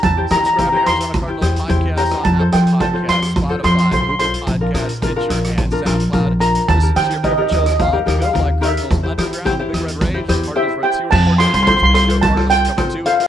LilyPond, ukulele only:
\new Staff \with { instrumentName = "Ukulele" } { \time 4/4 \key f \major \tempo 4 = 108 << { r1 | r1 | r1 | r1 |
r2 r8 c''8 g''4 | r1 | } \\ { r16 <e' g' c''>16 <e' g' c''>16 r16 <e' g' c''>16 <e' g' c''>8 r8 <e' g' c''>16 <e' g' c''>16 r16 <e' g' c''>16 r16 <e' g' c''>8 | r16 <f' a' c''>16 <f' a' c''>16 r16 <f' a' c''>16 <f' a' c''>8 r8 <f' a' c''>16 <f' a' c''>16 r16 <f' a' c''>16 r16 <f' a' c''>8 | r16 <d' f' bes'>16 <d' f' bes'>16 r16 <d' f' bes'>16 <d' f' bes'>8 r8 <d' f' bes'>16 <d' f' bes'>16 r16 <d' f' bes'>16 r16 <d' f' bes'>8 | r16 <ees' g' bes'>16 <ees' g' bes'>16 r16 <ees' g' bes'>16 <ees' g' bes'>8 r8 <ees' g' bes'>16 <ees' g' bes'>16 r16 <ees' g' bes'>16 r16 <ees' g' bes'>8 |
r16 <e' g' c''>16 <e' g' c''>16 r16 <e' g' c''>16 <e' g' c''>8 r8 <e' g' c''>16 <e' g' c''>16 r16 <e' g' c''>16 r16 <e' g' c''>8 | r8 <f' a' c''>16 r16 <f' a' c''>16 r16 <f' a' c''>16 <f' a' c''>16 r16 <f' a' c''>16 <f' a' c''>16 r16 <f' a' c''>16 r16 <f' a' c''>8 | } >> }